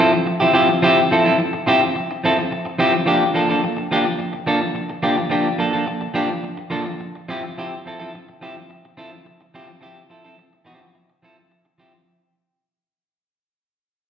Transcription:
Already playing: clean electric guitar F3
0.00 clean electric guitar C4 E4 A4
0.13 muted clean electric guitar stroke
0.26 muted clean electric guitar stroke
0.40 clean electric guitar F3 C4 E4 G4
0.53 clean electric guitar F3 C4 E4 G4
0.69 muted clean electric guitar stroke
0.82 clean electric guitar F3 C4 E4 G4
1.11 clean electric guitar F3 C4 E4 A4
1.25 clean electric guitar F3 C4 E4 A4
1.39 muted clean electric guitar stroke
1.53 muted clean electric guitar stroke
1.66 clean electric guitar F3 C4 E4 G4
1.82 muted clean electric guitar stroke
1.95 muted clean electric guitar stroke
2.11 muted clean electric guitar stroke
2.24 clean electric guitar F3 C4 E4 A4
2.39 muted clean electric guitar stroke
2.52 muted clean electric guitar stroke
2.65 muted clean electric guitar stroke
2.79 clean electric guitar F3 C4 E4 G4
2.94 muted clean electric guitar stroke
3.06 clean electric guitar F3 A#3 D4 G4
3.34 clean electric guitar F3 A#3 D4 A4
3.49 clean electric guitar F3 A#3 D4 A4
3.64 muted clean electric guitar stroke
3.77 muted clean electric guitar stroke
3.91 clean electric guitar F3 A#3 D4 G4
4.06 muted clean electric guitar stroke
4.19 muted clean electric guitar stroke
4.33 muted clean electric guitar stroke
4.46 clean electric guitar F3 A#3 D4 A4
4.62 muted clean electric guitar stroke
4.74 muted clean electric guitar stroke
4.90 muted clean electric guitar stroke
5.03 clean electric guitar F3 A#3 D4 G4
5.17 muted clean electric guitar stroke
5.30 clean electric guitar F3 A#3 D4 G4
5.58 clean electric guitar F3 A#3 D4 A4
5.73 clean electric guitar F3 A#3 D4 A4
5.86 muted clean electric guitar stroke
6.01 muted clean electric guitar stroke
6.14 clean electric guitar F3 A#3 D4 G4
6.29 muted clean electric guitar stroke
6.43 muted clean electric guitar stroke
6.57 muted clean electric guitar stroke
6.70 clean electric guitar F3 A#3 D4 A4
6.86 muted clean electric guitar stroke
7.00 muted clean electric guitar stroke
7.15 muted clean electric guitar stroke
7.28 clean electric guitar F3 C4 E4 G4
7.43 muted clean electric guitar stroke
7.57 clean electric guitar F3 C4 E4 G4
7.86 clean electric guitar F3 C4 E4 A4
8.00 clean electric guitar F3 C4 E4 A4
8.14 muted clean electric guitar stroke
8.29 muted clean electric guitar stroke
8.41 clean electric guitar F3 C4 E4 G4
8.56 muted clean electric guitar stroke
8.69 muted clean electric guitar stroke
8.85 muted clean electric guitar stroke
8.97 clean electric guitar F3 C4 E4 A4
9.12 muted clean electric guitar stroke
9.25 muted clean electric guitar stroke
9.41 muted clean electric guitar stroke
9.54 clean electric guitar F3 C4 E4 G4
9.68 muted clean electric guitar stroke
9.81 clean electric guitar F3 C4 E4 G4
10.10 clean electric guitar F3 C4 E4 A4
10.24 clean electric guitar F3 C4 E4 A4
10.38 muted clean electric guitar stroke
10.53 muted clean electric guitar stroke
10.65 clean electric guitar F3 C4 E4 G4
10.81 muted clean electric guitar stroke
10.94 muted clean electric guitar stroke
11.10 muted clean electric guitar stroke
11.22 clean electric guitar F3 C4 E4 A4
11.38 muted clean electric guitar stroke
11.51 muted clean electric guitar stroke
11.65 muted clean electric guitar stroke
11.78 clean electric guitar F3 C4 E4 G4
11.94 muted clean electric guitar stroke

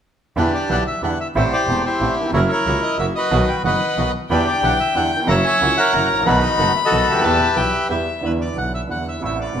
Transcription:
0.36 upright piano E2 D3 E3 G3 B3 E4, double bass E2, bandoneon D4 E4 G4 B4
0.54 bandoneon D5
0.69 upright piano B1 B2 D3 G3 B3 E4, double bass B1, bandoneon D4 E4 G4 F#5
0.87 bandoneon E5
1.02 double bass E2, upright piano E2 D3 E3 G3 B3 E4, bandoneon D4 E4 G4 F#5
1.20 bandoneon E5
1.35 double bass A1, upright piano A1 A2 C3 G3 A3 E4, bandoneon A3 C4 G4 C5 E5
1.53 bandoneon G4 D5
1.68 double bass E1, upright piano E1 E2 C3 G3 A3 E4, bandoneon A3 C4 G4
1.85 bandoneon E4 G4 C5
2.01 double bass A1, upright piano A1 A2 C3 G3 A3 E4, bandoneon A3 C4 G4
2.21 upright piano D#2
2.26 upright piano E2 F2
2.33 double bass F#1, upright piano F#2 C#3 F#3 A#3 E4, bandoneon A#3 E4 F#4 A#4 C#5
2.51 bandoneon E4 A#4 C#5
2.66 upright piano C#2 C#3 F#3 A#3 E4, double bass C#2, bandoneon A#3 E4 F#4
2.83 bandoneon D#5
2.98 double bass F#1, upright piano F#2 C#3 F#3 A#3 E4, bandoneon A#3 E4 F#4 E5
3.16 bandoneon F#4 B4 D#5
3.31 upright piano B1 B2 D#3 F#3 B3 F#4, double bass B1, bandoneon B3 D#4 F#4
3.48 bandoneon G5
3.64 upright piano F#1 F#2 D#3 F#3 B3 F#4, double bass F#1, bandoneon B3 D#4 F#4 B4 D#5 F#5
3.97 double bass B1, upright piano B1 B2 D#3 F#3 B3 F#4, bandoneon B3 D#4 F#4
4.30 double bass E2, upright piano E2 D3 E3 G3 B3 E4, bandoneon D4 E4 G4 B4, violin G5
4.47 bandoneon D5
4.62 double bass B1, upright piano B1 B2 D3 G3 B3 E4, bandoneon D4 E4 G4 F#5
4.80 bandoneon E5
4.95 upright piano E2 D3 E3 G3 B3 E4, double bass E2, bandoneon D4 E4 G4 F#5
5.12 upright piano D#2, bandoneon G5
5.20 upright piano E2 F2
5.27 double bass F#1, upright piano F#2 C#3 F#3 A#3 E4, bandoneon A#3 E4 F#4 C#5 E5 A#5, violin F#5
5.45 bandoneon C#5 E5 G#5
5.61 upright piano C#2 C#3 F#3 A#3 E4, double bass C#2, bandoneon A#3 E4 F#4
5.77 bandoneon A#4 C#5 F#5
5.93 double bass F#1, upright piano F#2 C#3 F#3 A#3 E4, bandoneon A#3 E4 F#4, violin A#5
6.10 double bass A1
6.14 upright piano G#1
6.19 upright piano A1 A#1
6.26 upright piano B1 B2 D#3 A3 B3 F#4, double bass B1, bandoneon B3 D#4 F#4 A4 B4, violin B5
6.42 bandoneon D#5
6.59 upright piano F#1 F#2 D#3 A3 B3 F#4, double bass F#1, bandoneon B3 D#4 A4 F#5
6.76 bandoneon E5
6.85 bandoneon F#4 A4 D#5
6.91 upright piano B1 B2 D#3 A3 B3 F#4, double bass B1, bandoneon B3 D#4 A4
7.08 upright piano C#2, double bass D2, bandoneon G4 B4 E5
7.15 upright piano D2
7.19 upright piano D#2 E3 G3 B3
7.23 upright piano E2 G4, double bass E2, bandoneon B3 E4 G4, violin A5
7.55 upright piano B1 B2 E3 G3 B3 G4, double bass B1, bandoneon B3 E4 G4, violin G5
7.89 upright piano E2 E3 G3 B3 G4, double bass E2, bandoneon B3 E4 G4, violin E5
8.20 double bass E2, upright piano E2 D3 E3 G3 B3
8.25 upright piano E4, bandoneon B4
8.41 bandoneon D5
8.54 upright piano B1 B2 D3 G3 B3 E4, double bass B1, bandoneon F#5
8.74 bandoneon E5
8.87 double bass E2, upright piano E2 D3 E3 G3 B3, bandoneon F#5
8.91 upright piano E4
9.08 bandoneon E5
9.20 double bass A1, upright piano A1 A2 C3 G3 A3 E4
9.25 bandoneon E5
9.41 bandoneon D5
9.53 double bass E1, upright piano E1 E2 C3 G3 A3
9.57 upright piano E4

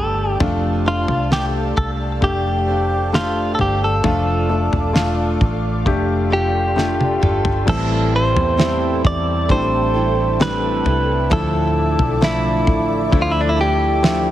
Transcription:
Already playing: fingered electric bass G1, grand piano A3 D4 G4, steel-string acoustic guitar D4 G4 A4, clean electric guitar A4, ambient pad A4 D5 G5 A5
0.40 fingered electric bass F1, grand piano C3 A3 D4 F4, steel-string acoustic guitar F3 A3 D4 A4 C5, ambient pad D5 F5, kick, floor tom
0.85 grand piano A3 D4 F4, steel-string acoustic guitar D4 A4 C5, clean electric guitar F4
1.08 fingered electric bass C2, floor tom
1.31 steel-string acoustic guitar A3 D4 A4 C5, grand piano A3 D4 G4, clean electric guitar G4, snare
1.77 fingered electric bass C2, clean electric guitar A4, kick, floor tom
2.21 fingered electric bass F1, grand piano A3 D4 G4, clean electric guitar G4, kick, floor tom
2.67 steel-string acoustic guitar D4 A4 C5
3.12 steel-string acoustic guitar A3 D4 A4 C5, grand piano A3 D4 G4, clean electric guitar F4, snare
3.55 clean electric guitar A4, steel-string acoustic guitar C5
3.59 fingered electric bass G1, steel-string acoustic guitar D4 A4, clean electric guitar G4, floor tom
3.84 clean electric guitar A4
4.03 fingered electric bass F1, steel-string acoustic guitar F3 A3 D4 F4 A4, grand piano F3 A3 D4 F4, ambient pad F5 D6, kick, floor tom
4.49 grand piano A3 D4 F4, steel-string acoustic guitar D4 F4 A4
4.73 fingered electric bass E1, floor tom
4.93 grand piano A3 D4 F4, steel-string acoustic guitar A3 D4 F4, snare
4.98 steel-string acoustic guitar A4
5.41 fingered electric bass A1, kick, floor tom
5.85 fingered electric bass F1, grand piano A3 D4 G4, ambient pad C6, kick, floor tom
6.30 steel-string acoustic guitar D4 F4 A4, clean electric guitar G4
6.76 steel-string acoustic guitar A3 D4 F4 A4, grand piano A3 D4 G4, snare
7.01 high tom
7.21 fingered electric bass G1, steel-string acoustic guitar D4 F4 A4, mid tom
7.45 floor tom
7.66 fingered electric bass A1, grand piano A2 E3 G3 A3 C4 E4, steel-string acoustic guitar A2 E3 G3 C4 E4 A4, ambient pad A4 E5 G5 A5, clean electric guitar A4, kick, floor tom, crash
8.16 clean electric guitar C5
8.36 fingered electric bass E2, floor tom
8.57 steel-string acoustic guitar A2 E3 G3 C4 E4 A4, grand piano G3 A3 C4 E4, snare
9.04 fingered electric bass E2, clean electric guitar D5, kick, floor tom
9.48 fingered electric bass A1, steel-string acoustic guitar G3 C4 E4 A4, grand piano G3 A3 C4 D4, clean electric guitar C5, kick, floor tom
9.94 steel-string acoustic guitar G3 C4 E4 A4
10.39 steel-string acoustic guitar A2 E3 G3 C4 E4 A4, grand piano G3 A3 C4 D4, clean electric guitar B4, snare
10.84 fingered electric bass C2, steel-string acoustic guitar G3 C4 E4 A4, floor tom
11.29 fingered electric bass D2, grand piano A2 F3 A3 D4 E4, steel-string acoustic guitar D3 F3 A3 D4 E4 A4, clean electric guitar A4, ambient pad D5 D6, kick, floor tom
11.99 fingered electric bass B1, floor tom
12.21 steel-string acoustic guitar D3 F3 A3 D4 E4 A4, grand piano F3 A3 D4 E4, clean electric guitar E4, snare
12.67 fingered electric bass A1, kick, floor tom
13.11 fingered electric bass D2, grand piano F3 A3 D4 E4, steel-string acoustic guitar A3 D4 E4 A4, kick, floor tom
13.22 clean electric guitar F4
13.32 clean electric guitar E4
13.41 clean electric guitar D4
13.49 clean electric guitar E4
13.57 steel-string acoustic guitar A3 D4 E4 A4
13.61 clean electric guitar G4
14.03 steel-string acoustic guitar D3 F3 A3 D4 E4 A4, grand piano F3 A3 D4 E4, snare

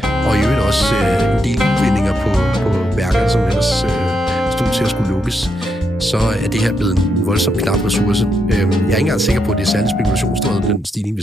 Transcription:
0.02 upright bass C#2, nylon-string guitar C#3 F3 C4 D#4, tenor saxophone C4, tine electric piano G#4, kick, cross-stick, closed hi-hat
0.22 tine electric piano D#4, closed hi-hat
0.38 nylon-string guitar F3 C4, tine electric piano G4, cross-stick, closed hi-hat
0.42 nylon-string guitar D#4, tenor saxophone D#4
0.52 tine electric piano G#4
0.61 tine electric piano D#4, kick, closed hi-hat
0.80 upright bass G#1, nylon-string guitar G#2, tenor saxophone C#4, kick, closed hi-hat
0.99 nylon-string guitar F3 C4 D#4, tenor saxophone A#3, closed hi-hat
1.18 upright bass G#1, nylon-string guitar F3 C4 D#4, tine electric piano G4, cross-stick, closed hi-hat
1.38 upright bass C#2, kick, closed hi-hat
1.57 upright bass C2, nylon-string guitar C3 G3 A#3 D#4, tenor saxophone C4, kick, closed hi-hat
1.76 nylon-string guitar G3 A#3 D#4, cross-stick, closed hi-hat
1.96 tenor saxophone D#4, closed hi-hat
2.15 nylon-string guitar A3 C#4 D#4, kick, closed hi-hat
2.33 upright bass B1, nylon-string guitar B2, tenor saxophone C#4, kick, closed hi-hat
2.53 nylon-string guitar A3 C#4 D#4, tenor saxophone A3, cross-stick, closed hi-hat
2.72 upright bass F#2, nylon-string guitar A3 C#4 D#4, closed hi-hat
2.91 upright bass B1, tine electric piano F4, kick, closed hi-hat
3.10 upright bass A#1, nylon-string guitar A#3 D4 A4 C5, tenor saxophone A#3, tine electric piano A4, kick, cross-stick, closed hi-hat
3.30 closed hi-hat
3.50 nylon-string guitar D4 A4 C5, tenor saxophone D4, cross-stick, closed hi-hat
3.69 tenor saxophone C4, kick, closed hi-hat
3.88 nylon-string guitar F3, kick, closed hi-hat
4.07 closed hi-hat
4.26 upright bass F2, nylon-string guitar D4 A4 C5, cross-stick, closed hi-hat
4.46 upright bass A#1, kick, closed hi-hat
4.65 upright bass A#1, nylon-string guitar A#3, tine electric piano C5, kick, closed hi-hat
4.84 nylon-string guitar D4 A4 C5, cross-stick, closed hi-hat
5.04 closed hi-hat
5.23 kick, closed hi-hat
5.43 upright bass F2, nylon-string guitar F3, kick, closed hi-hat
5.61 nylon-string guitar D4 A4 C5, cross-stick, closed hi-hat
5.81 upright bass F2, closed hi-hat
6.00 upright bass A#1, tine electric piano A#4, kick, closed hi-hat
6.19 upright bass A#1, nylon-string guitar A#3 D4 A4 C5, kick, cross-stick, closed hi-hat
6.39 tine electric piano C4 D4, closed hi-hat
6.58 tine electric piano A#3, nylon-string guitar D4 A4 C5, cross-stick, closed hi-hat
6.77 tine electric piano C#4, kick, closed hi-hat
6.96 upright bass F2, nylon-string guitar F3, tine electric piano A3 C4 D4, kick, closed hi-hat
7.16 tine electric piano F4, closed hi-hat
7.35 upright bass F2, nylon-string guitar D4 A4 C5, tine electric piano A4, cross-stick, closed hi-hat
7.54 upright bass A#1, tine electric piano G4, kick, closed hi-hat
7.74 upright bass A#1, nylon-string guitar A#2 G#3 D4 F#4, tine electric piano F#3 G#3 D4 G#4, kick, closed hi-hat
7.94 nylon-string guitar G#3 D4 F#4, tine electric piano B3, cross-stick, closed hi-hat
8.13 tine electric piano D4, closed hi-hat
8.31 tine electric piano F#3 G#3 D4 F#4, kick, closed hi-hat
8.51 upright bass F#2, nylon-string guitar A#2, tine electric piano G#4, kick, closed hi-hat
8.69 nylon-string guitar G#3 D4 F#4, tine electric piano A4, cross-stick, closed hi-hat
8.89 upright bass F#2, tine electric piano A#4, closed hi-hat
9.09 upright bass A#1, tine electric piano B4, kick, closed hi-hat
9.28 upright bass D#2, nylon-string guitar D#3 G#3 C#4 F#4, tine electric piano C#5, kick, cross-stick, closed hi-hat
9.48 tine electric piano F#3 G#3 C#4 D#5, closed hi-hat
9.66 nylon-string guitar G#3 C#4 F#4, tine electric piano F5, cross-stick, closed hi-hat
9.86 tine electric piano F#5, kick, closed hi-hat
10.05 upright bass A#1, nylon-string guitar A#2, kick, closed hi-hat
10.23 tine electric piano F#3 G#3 C#4 F4, closed hi-hat
10.43 upright bass A#1, nylon-string guitar G#3 C#4 F#4, cross-stick, closed hi-hat
10.62 upright bass D#2, tine electric piano G#3 D#4 F4 G#4, kick, closed hi-hat

